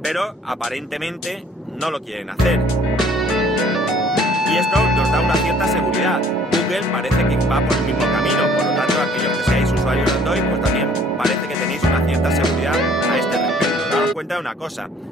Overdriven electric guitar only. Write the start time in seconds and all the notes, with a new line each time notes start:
3.00 F#4
3.30 A4
3.59 B4
3.75 D5
3.89 F#5
4.19 A5
4.47 A5
8.02 D5
8.61 F#5
8.78 D5
8.93 B4
9.21 B4
12.75 D5
13.18 B4
13.35 F#5
13.49 D5
13.63 B4
13.92 G#4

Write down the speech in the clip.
Pero aparentemente no lo quieren hacer. Y esto nos da una cierta seguridad. Google parece que va por el mismo camino, por lo tanto aquellos que seáis usuarios de Android, pues también parece que tenéis una cierta seguridad a este respecto. Daros cuenta de una cosa,